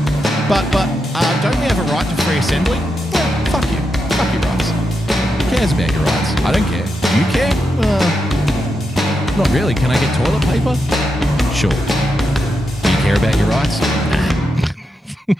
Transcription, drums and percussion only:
0.07 kick, open hi-hat
0.24 snare, open hi-hat
0.55 kick, open hi-hat
0.73 kick, open hi-hat
1.04 open hi-hat
1.21 snare, open hi-hat
1.53 kick, open hi-hat
1.70 kick, open hi-hat
1.86 snare
2.00 kick, open hi-hat
2.18 snare, open hi-hat
2.49 kick, open hi-hat
2.65 kick, open hi-hat
2.97 open hi-hat
3.14 snare, open hi-hat
3.45 kick, open hi-hat
3.62 kick, open hi-hat
3.94 kick, open hi-hat
4.10 snare, open hi-hat
4.42 kick, open hi-hat
4.59 kick, open hi-hat
4.91 open hi-hat
5.09 snare, open hi-hat
5.40 kick, open hi-hat
5.56 kick, open hi-hat
5.89 kick, open hi-hat
6.06 snare, open hi-hat
6.37 kick, open hi-hat
6.54 kick, open hi-hat
6.86 open hi-hat
7.03 snare, open hi-hat
7.34 kick, open hi-hat
7.51 kick, open hi-hat
7.83 kick, open hi-hat
7.99 snare, open hi-hat
8.31 kick, open hi-hat
8.47 kick, open hi-hat
8.81 open hi-hat
8.96 snare, open hi-hat
9.27 kick, open hi-hat
9.45 kick, open hi-hat
9.76 kick, open hi-hat
9.94 snare, open hi-hat
10.25 kick, open hi-hat
10.42 kick, open hi-hat
10.74 open hi-hat
10.91 snare, open hi-hat
11.22 kick, open hi-hat
11.39 kick, open hi-hat
11.71 kick, open hi-hat
11.88 snare, open hi-hat
12.19 kick, open hi-hat
12.36 kick, open hi-hat
12.68 open hi-hat
12.84 snare, open hi-hat
13.16 kick, open hi-hat
13.33 kick, open hi-hat
13.50 snare
13.65 kick, open hi-hat
13.81 snare, open hi-hat
14.13 kick, open hi-hat
14.30 kick, high tom

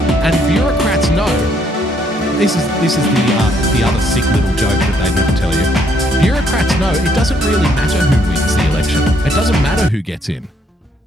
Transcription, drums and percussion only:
0.09 kick, snare, closed hi-hat
0.21 closed hi-hat
0.32 snare, open hi-hat
0.44 closed hi-hat
0.56 kick, snare, closed hi-hat
0.68 closed hi-hat
0.80 snare, open hi-hat
0.92 closed hi-hat
1.03 kick, snare, closed hi-hat
1.15 closed hi-hat
1.27 snare, open hi-hat
1.39 closed hi-hat
3.04 snare
3.16 snare
3.28 snare
3.39 kick, closed hi-hat, crash, cabasa
3.51 closed hi-hat, cabasa
3.63 open hi-hat, cabasa
3.75 closed hi-hat, cabasa
3.87 kick, clap, closed hi-hat, cabasa
3.99 closed hi-hat, cabasa
4.10 open hi-hat, cabasa
4.22 closed hi-hat, cabasa
4.34 kick, closed hi-hat, cabasa
4.46 closed hi-hat, cabasa
4.58 open hi-hat, cabasa
4.69 closed hi-hat, cabasa
4.81 kick, clap, closed hi-hat, cabasa
4.93 closed hi-hat, cabasa
5.05 open hi-hat, cabasa
5.17 closed hi-hat, cabasa
5.28 kick, closed hi-hat, cabasa
5.40 closed hi-hat, cabasa
5.52 open hi-hat, cabasa
5.64 closed hi-hat, cabasa
5.76 kick, clap, closed hi-hat, cabasa
5.88 closed hi-hat, cabasa
5.99 open hi-hat, cabasa
6.11 closed hi-hat, cabasa
6.23 kick, closed hi-hat, cabasa
6.35 clap, closed hi-hat, cabasa
6.46 open hi-hat, cabasa
6.58 closed hi-hat, cabasa
6.70 kick, clap, closed hi-hat, cabasa
6.82 closed hi-hat, cabasa
6.94 open hi-hat, cabasa
7.06 closed hi-hat, cabasa
7.17 kick, closed hi-hat, cabasa
7.29 closed hi-hat, cabasa
7.41 open hi-hat, cabasa
7.53 closed hi-hat, cabasa
7.65 kick, clap, closed hi-hat, cabasa
7.77 closed hi-hat, cabasa
7.88 open hi-hat, cabasa
8.00 closed hi-hat, cabasa
8.12 kick, closed hi-hat, cabasa
8.24 closed hi-hat, cabasa
8.36 open hi-hat, cabasa
8.47 closed hi-hat, cabasa
8.59 kick, clap, closed hi-hat, cabasa
8.71 closed hi-hat, cabasa
8.83 open hi-hat, cabasa
8.95 closed hi-hat, cabasa
9.06 kick, closed hi-hat, cabasa
9.18 closed hi-hat, cabasa
9.30 open hi-hat, cabasa
9.42 closed hi-hat, cabasa
9.54 kick, clap, closed hi-hat, cabasa
9.65 closed hi-hat, cabasa
9.77 open hi-hat, cabasa

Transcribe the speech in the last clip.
and bureaucrats know. This is this is the uh, the other sick little joke that they never tell you. Bureaucrats know it doesn't really matter who wins the election. It doesn't matter who gets in